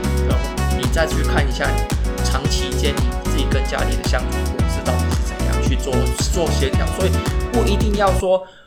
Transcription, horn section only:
0.30 0.51 E3 medium
0.30 0.51 E4 loud
0.57 0.78 F#3 medium
0.57 0.78 F#4 medium
0.97 1.08 F#3 medium
0.97 1.08 F#4 medium
1.24 1.35 G#3 medium
1.24 1.35 G#4 medium
1.64 1.85 G#3 medium
1.64 1.85 G#4 medium
2.18 2.29 F#3 medium
2.18 2.28 F#4 medium
2.45 2.66 F#3 medium
2.45 2.65 F#4 loud
2.85 2.96 G#3 medium
2.85 2.95 G#4 medium
2.98 3.19 F#3 medium
2.98 3.19 F#4 medium
3.25 3.36 G#3 medium
3.25 3.35 G#4 medium
3.52 3.73 G#3 medium
3.52 3.72 G#4 medium
3.79 3.89 F#3 medium
3.79 3.89 F#4 medium
4.05 4.16 E3 medium
4.05 4.16 E4 medium
4.32 4.43 F#3 medium
4.32 4.42 F#4 medium
4.59 4.80 E3 medium
4.59 4.79 E4 loud
4.86 5.07 F#3 medium
4.86 5.06 F#4 medium
5.26 5.37 F#3 medium
5.26 5.36 F#4 medium
5.53 5.63 A3 medium
5.53 5.63 A4 medium
5.93 6.14 A3 medium
5.93 6.13 A4 medium
6.47 6.57 F#3 medium
6.47 6.57 F#4 medium
6.73 6.94 F#3 medium
6.73 6.94 F#4 loud
7.13 7.24 A3 medium
7.13 7.24 A4 medium
7.27 7.48 F#3 medium
7.27 7.47 F#4 medium
7.54 7.65 A3 medium
7.54 7.64 A4 medium
8.07 8.18 F#3 medium
8.07 8.18 F#4 medium

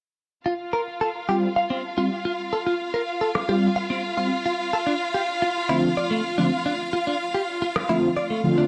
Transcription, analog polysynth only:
1.28 1.48 G3 medium
1.28 1.48 C4 medium
1.28 1.48 F4 medium
1.97 2.09 G3 medium
1.97 2.10 C4 medium
1.97 2.10 F4 medium
3.48 3.68 G3 medium
3.48 3.68 C4 medium
3.48 3.68 F4 medium
4.17 4.30 G3 medium
4.17 4.30 C4 medium
4.17 4.30 F4 medium
5.69 5.88 D3 medium
5.69 5.88 F3 medium
5.69 5.89 A3 medium
5.69 5.89 C4 medium
5.69 5.89 F4 medium
6.38 6.50 D3 medium
6.38 6.50 F3 medium
6.38 6.50 A3 medium
6.38 6.50 C4 medium
6.38 6.50 F4 medium
7.89 8.08 D3 medium
7.89 8.09 F3 medium
7.89 8.09 A3 medium
7.89 8.09 C4 medium
7.89 8.09 F4 medium
8.44 8.56 D3 medium
8.44 8.56 F3 medium
8.44 8.56 A3 medium
8.44 8.56 C4 medium
8.44 8.56 F4 loud
8.57 8.68 D3 medium
8.57 8.68 F3 medium
8.57 8.68 A3 medium
8.57 8.68 C4 medium
8.57 8.68 F4 medium

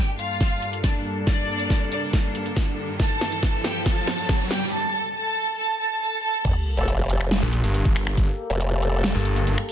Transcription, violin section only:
0.00 0.10 G4 medium
0.00 0.10 G5 medium
0.19 0.75 F4 medium
0.19 0.75 F5 medium
0.84 1.16 D4 medium
0.84 0.92 D5 medium
1.27 1.83 D4 medium
1.27 1.83 D5 loud
1.92 2.24 D4 medium
1.92 2.00 D5 medium
3.00 3.56 A4 medium
3.00 3.56 A5 medium
3.64 3.84 G4 medium
3.64 3.84 G5 medium
3.86 4.42 A4 medium
3.86 4.42 A5 loud
4.51 4.71 G4 medium
4.51 4.71 G5 medium
4.72 5.14 A4 medium
4.72 5.14 A5 loud
5.15 5.57 A4 medium
5.15 5.57 A5 loud
5.58 5.78 A4 medium
5.58 5.78 A5 loud
5.80 6.00 A4 medium
5.80 6.00 A5 loud
6.02 6.22 A4 medium
6.02 6.22 A5 loud
6.23 6.43 A4 medium
6.23 6.43 A5 loud

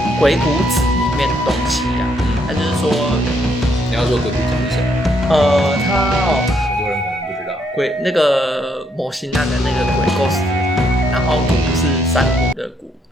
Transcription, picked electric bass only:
0.24 0.65 B1 medium
0.78 1.33 B1 medium
1.49 1.76 B1 medium
1.85 2.12 B1 medium
2.57 2.84 F#2 medium
3.10 3.52 B1 medium
3.63 4.19 B1 medium
4.34 4.62 B1 medium
4.71 4.99 B1 medium
5.41 5.69 F#2 medium
5.95 6.37 B1 medium
9.35 10.02 B1 medium
10.06 10.73 F#2 medium
10.78 11.45 B1 medium
11.50 12.16 E2 loud
12.21 12.53 B1 medium

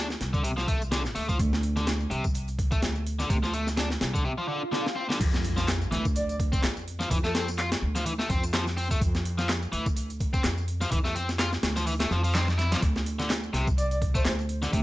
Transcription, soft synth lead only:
6.16 6.24 D5 medium
6.29 6.36 D5 medium
7.24 7.31 A4 medium
7.35 7.43 A4 medium
13.77 13.86 D5 medium
13.91 13.98 D5 medium
14.15 14.22 C5 medium
14.25 14.34 C5 medium

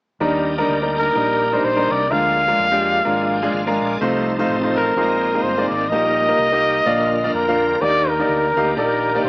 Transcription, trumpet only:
0.98 1.66 A#4 medium
1.64 1.93 C5 medium
1.91 2.13 D5 medium
2.11 3.81 F5 loud
4.76 5.44 A#4 medium
5.42 5.69 C5 medium
5.69 5.91 D5 medium
5.89 7.33 D#5 loud
7.34 7.83 A#4 medium
7.81 8.11 D5 loud
8.09 8.77 A#4 medium
8.77 9.21 A#4 medium
9.25 9.28 C5 medium

